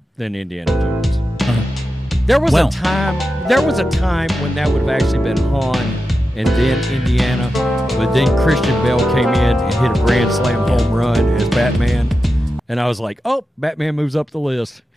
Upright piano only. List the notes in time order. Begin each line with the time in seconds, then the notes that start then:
0.66 A3 C4 E4 G4 B4
3.08 C5 A5
3.19 B4 G5
3.45 G4 E5
3.56 G3 D4 E4 F#4 A#4
4.64 G3 C#4 E4 F4 A4
4.99 G3 C#4 E4 F4 A4
6.44 A3 C4 E4 G4 B4
8.25 A3 C4 E4 G4 D5
8.98 G3 D4 E4 F#4 A#4
10.06 G3 D4 E4 F#4 A#4
11.15 G3 C#4 E4 F4 A4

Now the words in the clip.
then Indiana Jones. Okay. There was Well- a time. There was a time when that would have actually been Han and then Indiana, but then Christian Bale came in and hit a grand slam home run as Batman, and I was like, "Oh, Batman moves up the list."